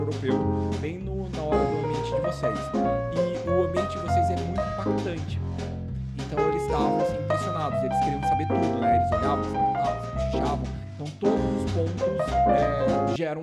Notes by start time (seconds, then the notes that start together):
Already playing: G#1
0.11 snare, hi-hat pedal
0.28 G#3 C4 D#4 G4, snare
0.41 F1, brush sweep
0.72 snare, hi-hat pedal
0.90 muted upright bass stroke
1.01 C2, brush sweep
1.33 snare, hi-hat pedal
1.51 G#3 C4 C#4 F4 G#4, kick, ride
1.62 A#1, brush sweep
1.83 A#4
1.93 snare, hi-hat pedal
2.12 C5
2.23 C#2 D#5, brush sweep
2.43 D#5
2.55 snare, hi-hat pedal
2.72 G#3 C4 C#4 F4, muted upright bass stroke, snare
2.83 A#1 C#5, brush sweep
3.14 A1 C5, snare, hi-hat pedal
3.34 snare
3.45 F1 C#5, brush sweep
3.76 D#5, snare, hi-hat pedal
3.95 snare
4.06 F1 F5, brush sweep
4.36 snare, hi-hat pedal
4.55 C2 D#5, kick, ride
4.67 G#1, brush sweep
4.86 G#3 C4 D#4 G4
4.97 snare, hi-hat pedal
5.16 F#1, snare
5.28 F1, brush sweep
5.58 snare, hi-hat pedal
5.88 C2, brush sweep
6.18 snare, hi-hat pedal
6.37 D2 G#4, snare
6.48 C#2, brush sweep
6.68 A#4, kick, ride
6.78 G#3 C4 D#4 F4, hi-hat pedal
6.97 C5, muted upright bass stroke, snare
7.09 G#1, brush sweep
7.30 D#5
7.40 snare, hi-hat pedal
7.60 snare
7.70 C2 E5, brush sweep
7.91 G5
8.01 snare, hi-hat pedal
8.23 G5
8.31 G1, brush sweep
8.50 A#3 C4 E4 G4
8.62 snare, hi-hat pedal
8.82 F5
8.91 F1, brush sweep
9.11 D#5, kick, ride
9.22 G#3 C4 D#4 G4, hi-hat pedal
9.42 snare
9.52 C2 G5, brush sweep
9.75 F5
9.82 A#1, snare, hi-hat pedal
9.87 D#5
10.03 snare
10.13 C2 E5, brush sweep
10.33 A#3 C4 E4 G4
10.45 snare, hi-hat pedal
10.64 snare
10.74 G1, brush sweep
11.05 hi-hat pedal
11.24 F2 G#3 C4 D#4 G4, snare
11.36 C2, brush sweep, kick, snare, crash
11.45 G#1
11.56 F1
11.66 G2, snare, hi-hat pedal
11.86 snare
11.95 F2, brush sweep, snare
12.01 C5
12.06 D#2
12.16 C2 D#5
12.26 C2, snare, hi-hat pedal
12.31 F5
12.46 G#3 C4 C#4 F4 D5
12.56 A#1, brush sweep, snare
12.62 D#5
12.80 C5
12.86 G#1 G#3 C4 C#4 F4, snare, hi-hat pedal
12.93 G#4
13.07 F4, snare